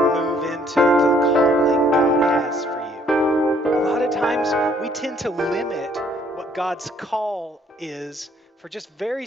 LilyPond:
\new Staff \with { instrumentName = "Tine electric piano" } { \time 4/4 \key g \dorian \tempo 4 = 104 <c'' a''>16 r4 <d' f' a' c'' f''>8. r16 <d' f' a' c'' e''>8. r16 <d' f' a' c'' g''>16 r16 <d' f' a' c'' f''>16 | r4 r16 <ees' g' a' c'' g''>8. r16 <dis' gis' ais' bis' f'' fis''>8. r16 <dis' gis' ais' bis' gis''>16 r16 <dis' gis' ais' bis' fis''>16 | r4 r16 <f' g' bes' d'' g''>8. r16 <f' g' a' bes' d'' e''>8. r16 <e'' c'''>16 <f'' d'''>16 <d'' bes''>16~ | <d'' bes''>16 r4 <e' g' bes' c'' g''>8. r16 <e' g' bes' c'' g''>8. r16 <e' g' bes' c'' g''>16 r16 <e' g' bes' c'' bes''>16 | }